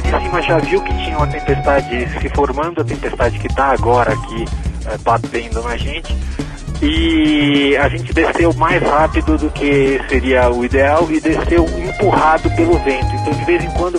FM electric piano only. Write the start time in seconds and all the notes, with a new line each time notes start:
0.04 C#4 F#4 B4 D#5
0.48 C#4 F#4 B4 D#5
0.76 C#4 F#4 B4 D#5
11.58 C4 F4 G#4 A#4 D#5
12.02 C4 F4 G#4 A#4 D#5
12.59 C4 F4 G#4 A#4 D#5